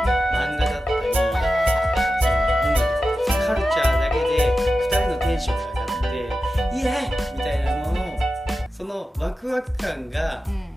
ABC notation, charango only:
X:1
M:2/4
L:1/16
Q:1/4=111
K:Bm
V:1 name="Charango"
[Bdf]2 [Bdf] [df] [Bdf]2 [Bdf] [df] | [^Acf]2 [Acf] [cf] [Acf]2 [Acf] [cf] | [Bdf]2 [Bdf] [df] [Bdf]2 [Bdf] [df] | [EGegb]2 [Eegb] [Eeb] [EGegb]2 [Eegb] [Eeb] |
[Bdf]2 [Bdf] [df] [Bdf]2 [Bdf] [df] | [K:Glyd] [GBdgb]2 [Bdgb] [Bdb] [GBdgb]2 [Bdgb] [Bdb] | [Bdf]2 [Bdf] [df] [Bdf]2 [Bdf] [df] | [Adf]2 [Adf] [df] [Adf]2 [Adf] [df] |]